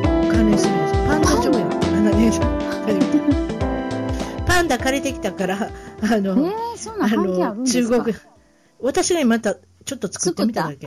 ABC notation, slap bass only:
X:1
M:4/4
L:1/16
Q:"Swing 16ths" 1/4=101
K:Ddor
V:1 name="Slap bass" clef=bass
D,, z2 D, D, z2 D, F,, z F, z F,, z E,,2- | E,, z2 E, E, z2 E, A,,, z A,, z A,,, z C,, z | D,, z2 D, D, z2 D, F,, z F, z F,, z E,,2- | E,, z2 E, E, z2 E, D, z D, D,, z A,,, B,,, C,, |]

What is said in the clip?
関連してるんですか？パンダ条約？あ、のパンダ借りてきたから、あの、あるんですか？中国、私が今またちょっと作ってみただけ。